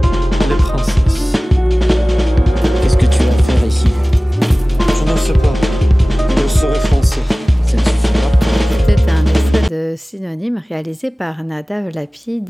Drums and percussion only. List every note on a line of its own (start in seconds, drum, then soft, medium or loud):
0.03 kick loud
0.03 closed hi-hat medium
0.12 snare soft
0.22 closed hi-hat medium
0.32 snare medium
0.40 snare loud
0.40 closed hi-hat medium
0.51 snare soft
0.59 kick medium
0.59 closed hi-hat medium
0.78 closed hi-hat medium
0.87 snare medium
0.97 kick loud
0.97 closed hi-hat medium
1.06 kick loud
1.15 closed hi-hat medium
1.34 snare loud
1.34 closed hi-hat medium
1.44 closed hi-hat soft
1.51 kick loud
1.51 closed hi-hat medium
1.71 closed hi-hat medium
1.81 snare medium
1.89 snare loud
1.89 closed hi-hat medium
2.00 closed hi-hat soft
2.09 snare soft
2.09 closed hi-hat medium
2.18 snare medium
2.27 closed hi-hat medium
2.37 kick medium
2.46 kick medium
2.46 closed hi-hat medium
2.55 snare soft
2.64 snare loud
2.64 closed hi-hat medium
2.75 snare medium
2.83 closed hi-hat medium
2.93 kick loud
3.02 kick loud
3.02 closed hi-hat medium
3.11 snare soft
3.20 snare loud
3.20 closed hi-hat medium
3.30 snare soft
3.38 kick loud
3.38 closed hi-hat medium
3.48 snare loud
3.48 closed hi-hat medium
3.57 kick loud
3.57 closed hi-hat medium
3.76 closed hi-hat medium
3.86 kick loud
3.86 closed hi-hat medium
4.04 closed hi-hat medium
4.13 kick medium
4.13 closed hi-hat medium
4.32 closed hi-hat medium
4.42 snare loud
4.42 closed hi-hat medium
4.50 kick loud
4.50 closed hi-hat medium
4.69 closed hi-hat medium
4.80 snare medium
4.88 snare loud
4.88 closed hi-hat medium
4.98 closed hi-hat soft
5.06 snare soft
5.06 closed hi-hat medium
5.15 snare medium
5.25 closed hi-hat medium
5.35 kick medium
5.44 kick loud
5.44 snare soft
5.44 closed hi-hat medium
5.54 snare soft
5.63 snare loud
5.63 closed hi-hat medium
5.72 snare medium
5.81 closed hi-hat medium
5.91 kick loud
5.99 kick loud
5.99 closed hi-hat medium
6.10 snare medium
6.19 closed hi-hat medium
6.29 snare soft
6.29 closed hi-hat soft
6.36 snare loud
6.36 closed hi-hat medium
6.36 open hi-hat medium
6.47 snare soft
6.55 kick loud
6.55 closed hi-hat medium
6.74 closed hi-hat medium
6.84 snare medium
6.92 kick medium
6.92 closed hi-hat medium
7.03 kick loud
7.12 snare loud
7.12 closed hi-hat medium
7.22 snare soft
7.30 snare loud
7.30 closed hi-hat medium
7.39 snare medium
7.39 closed hi-hat soft
7.48 kick loud
7.48 closed hi-hat medium
7.67 closed hi-hat medium
7.77 snare medium
7.86 snare loud
7.86 closed hi-hat medium
7.96 closed hi-hat soft
8.04 snare loud
8.04 closed hi-hat medium
8.14 snare medium
8.14 closed hi-hat medium
8.18 snare loud
8.18 closed hi-hat medium
8.22 closed hi-hat medium
8.33 kick loud
8.41 snare medium
8.41 snare soft
8.41 closed hi-hat medium
8.46 snare medium
8.46 closed hi-hat medium
8.51 snare medium
8.51 closed hi-hat medium
8.56 snare loud
8.56 closed hi-hat medium
8.60 snare loud
8.60 closed hi-hat medium
8.70 snare medium
8.79 closed hi-hat medium
8.88 kick medium
8.97 kick loud
8.97 closed hi-hat medium
9.07 snare medium
9.16 closed hi-hat medium
9.26 snare soft
9.26 closed hi-hat soft
9.35 snare loud
9.35 closed hi-hat medium
9.35 open hi-hat medium
9.45 snare soft
9.54 snare loud
9.54 closed hi-hat medium
9.63 snare medium
9.63 closed hi-hat medium